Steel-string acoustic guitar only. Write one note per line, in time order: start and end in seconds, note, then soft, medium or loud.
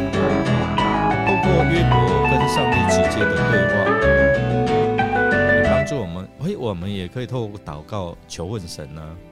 0.00 0.12 G3 medium
0.00 0.13 C#4 medium
0.00 0.13 E4 medium
0.13 0.29 A2 medium
0.13 0.30 E3 medium
0.13 0.30 G3 loud
0.13 0.29 C#4 medium
0.13 0.28 E4 loud
0.29 0.46 G3 medium
0.29 0.46 C#4 medium
0.29 0.46 E4 medium
0.45 0.62 E2 medium
0.45 0.62 B2 medium
0.45 0.62 E3 loud
0.45 0.62 G#3 medium
0.45 0.61 D4 loud
0.45 0.60 E4 loud
0.61 0.77 E3 medium
0.61 0.78 G#3 medium
0.61 0.78 D4 medium
0.61 0.78 E4 medium
0.78 0.94 E2 medium
0.78 0.94 B2 medium
0.78 0.95 E3 medium
0.78 0.95 G#3 medium
0.78 0.94 D4 medium
0.78 0.93 E4 loud
0.94 1.09 E3 soft
0.94 1.11 G#3 soft
0.94 1.11 D4 medium
0.94 1.10 E4 medium
1.10 1.26 E3 medium
1.10 1.27 G3 medium
1.10 1.26 C#4 medium
1.10 1.25 E4 medium
1.26 1.42 G3 soft
1.26 1.43 C#4 soft
1.26 1.43 E4 medium
1.43 1.59 A2 medium
1.43 1.59 E3 medium
1.43 1.59 G3 medium
1.43 1.60 C#4 medium
1.43 1.58 E4 medium
1.59 1.75 G3 soft
1.59 1.76 C#4 medium
1.59 1.75 E4 medium
1.75 1.91 B2 medium
1.75 1.92 D#3 medium
1.75 1.92 A3 medium
1.75 1.91 B3 medium
1.75 1.90 F#4 loud
1.91 2.07 A3 soft
1.91 2.07 B3 medium
1.91 2.08 F#4 medium
2.07 2.24 B2 medium
2.07 2.24 D#3 loud
2.07 2.24 A3 medium
2.07 2.23 B3 medium
2.07 2.22 F#4 medium
2.23 2.39 A3 soft
2.23 2.39 B3 medium
2.23 2.40 F#4 medium
2.39 2.56 D#3 medium
2.39 2.56 A3 medium
2.39 2.55 B3 medium
2.39 2.54 F#4 medium
2.55 2.71 A3 soft
2.55 2.71 B3 medium
2.55 2.72 F#4 medium
2.72 2.88 B2 medium
2.72 2.88 D#3 medium
2.72 2.89 A3 medium
2.72 2.88 B3 medium
2.72 2.86 F#4 medium
2.88 3.04 A3 soft
2.88 3.04 B3 soft
2.88 3.04 F#4 medium
3.04 3.20 E2 medium
3.04 3.21 B2 medium
3.04 3.21 E3 medium
3.04 3.20 G#3 medium
3.04 3.19 D4 medium
3.04 3.19 E4 medium
3.20 3.36 E3 soft
3.20 3.36 G#3 soft
3.20 3.36 D4 medium
3.20 3.37 E4 medium
3.36 3.53 E2 medium
3.36 3.53 B2 medium
3.36 3.53 E3 medium
3.36 3.52 G#3 medium
3.36 3.51 D4 medium
3.36 3.51 E4 medium
3.52 3.67 E3 soft
3.52 3.69 G#3 soft
3.52 3.69 D4 medium
3.52 3.69 E4 medium
3.68 3.85 E3 medium
3.68 3.86 G3 medium
3.68 3.85 C#4 medium
3.68 3.84 E4 medium
3.85 4.01 G3 soft
3.85 4.01 C#4 soft
3.85 4.01 E4 medium
4.01 4.18 A2 medium
4.01 4.18 E3 medium
4.01 4.18 G3 medium
4.01 4.17 C#4 medium
4.01 4.16 E4 medium
4.17 4.34 G3 soft
4.17 4.35 C#4 medium
4.17 4.34 E4 medium
4.34 4.50 B2 medium
4.34 4.50 D#3 medium
4.34 4.51 A3 medium
4.34 4.50 B3 medium
4.34 4.48 F#4 medium
4.50 4.66 A3 soft
4.50 4.67 B3 medium
4.50 4.66 F#4 medium
4.66 4.83 B2 loud
4.66 4.83 D#3 loud
4.66 4.83 A3 loud
4.66 4.82 B3 medium
4.66 4.81 F#4 loud
4.82 4.98 A3 soft
4.82 4.98 B3 medium
4.82 4.99 F#4 medium
4.98 5.15 D#3 medium
4.98 5.15 A3 medium
4.98 5.14 B3 medium
4.98 5.13 F#4 medium
5.15 5.30 A3 soft
5.15 5.31 B3 soft
5.15 5.31 F#4 soft
5.31 5.47 B2 medium
5.31 5.48 D#3 medium
5.31 5.48 A3 medium
5.31 5.47 B3 medium
5.31 5.46 F#4 medium
5.47 5.64 A3 soft
5.47 5.64 B3 soft
5.47 5.64 F#4 soft
5.63 5.77 E2 medium
5.63 5.77 B2 medium
5.63 5.77 E3 medium
5.63 5.77 G#3 medium
5.63 5.78 D4 medium
5.63 5.78 E4 loud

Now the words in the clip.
透过约伯跟上帝直接的对话，也帮助我们。哎，我们也可以透过祷告求问神呢？